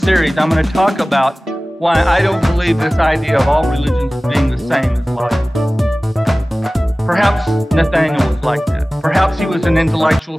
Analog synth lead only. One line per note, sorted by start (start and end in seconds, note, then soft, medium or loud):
1.95 2.12 C5 loud
2.32 2.40 E5 medium
2.43 2.52 E5 medium
2.80 2.88 F#5 medium
2.91 3.00 E5 medium
3.28 3.36 E5 medium
3.39 3.74 F#5 medium
3.87 4.04 B4 loud
4.24 4.32 D5 medium
4.35 4.44 D5 medium
4.72 4.80 E5 medium
4.83 4.92 D5 medium
5.20 5.28 D5 medium
5.31 5.40 C#5 medium
5.55 5.64 D5 medium
5.79 5.96 D5 loud
6.16 6.24 E5 medium
6.27 6.36 E5 medium
6.64 6.71 F#5 medium
6.75 6.84 E5 medium
7.12 7.19 E5 medium
7.23 7.57 F#5 medium
7.71 7.88 D5 loud
8.08 8.16 F#5 medium
8.19 8.28 D5 medium
8.56 8.64 D5 medium
8.67 8.76 E5 medium
9.04 9.12 D5 medium
9.15 9.24 E5 medium
9.39 9.48 D5 medium
9.63 9.80 C5 loud
10.00 10.07 E5 medium
10.11 10.19 E5 medium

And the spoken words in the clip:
series, I'm going to talk about why I don't believe this idea of all religions being the same is logical. Perhaps Nathaniel was like that. Perhaps he was an intellectual